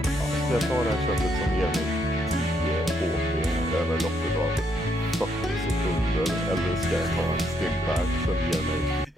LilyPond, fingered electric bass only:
\new Staff \with { instrumentName = "Fingered electric bass" } { \clef bass \time 4/4 \key d \lydian \tempo 4 = 106 d,8 d,8 d,8 cis,8 d,8 d,8 d,8 d,8 | e,8 e,8 e,8 d,8 e,8 e,8 e,8 gis,,8 | a,,8 a,,8 a,,8 gis,,8 a,,8 a,,8 a,,8 fis,,8 | e,,8 e,,8 e,,8 fis,,8 e,,8 e,,8 e,,8 cis,8 | }